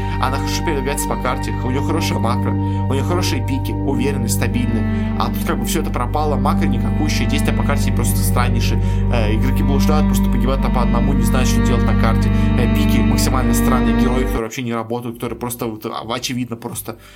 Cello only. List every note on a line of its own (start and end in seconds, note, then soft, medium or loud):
4.50 5.57 A3 loud
6.16 6.73 G3 medium
6.72 7.84 A3 loud
7.83 8.95 F#3 medium
8.93 10.60 G3 loud
10.59 11.14 A3 loud
11.12 12.23 A#3 loud
12.22 13.32 A3 loud
13.31 14.38 A#3 loud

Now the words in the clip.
она хорошо передвигается по карте, у нее хорошая макро, у нее хорошие пики, уверенные, стабильные, а тут как бы все это пропало, макро никакущее, действия по карте просто страннейшие, э, игроки блуждают, просто погибают по одному, не знают, что делать на карте, пики максимально максимально странные герои, которые вообще не работают, которые просто, а, очевидно, просто